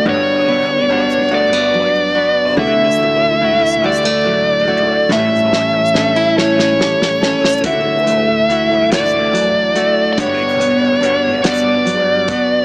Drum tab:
HH |------------|------------|------------|x-x-x-x-x-x-|
SD |------------|------------|o-o-o-oooooo|------o-----|
BD |------------|------------|------------|o-----------|

HH |x-x-x-x-x-x-|
SD |------o-----|
BD |o---------o-|